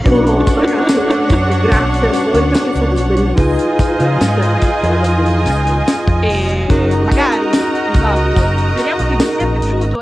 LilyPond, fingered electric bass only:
\new Staff \with { instrumentName = "Fingered electric bass" } { \clef bass \time 4/4 \key fis \major \tempo 4 = 72 b,,8 r4 fis,8 b,,8 r16 d,16 r16 cis,16 b,,8 | cis,16 r8 cis16 gis,8 r16 eis,8. cis,8 r16 eis,16 eis,,8 | fis,,8 r4 cis,8 fis,,8 r16 b,,16 r16 ais,,16 gis,,8 | }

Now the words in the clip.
No, ragazze, veramente grazie a voi perché è stato bellissimo, veramente una chiacchierata bellissima. E magari, esatto. Speriamo che vi sia piaciuto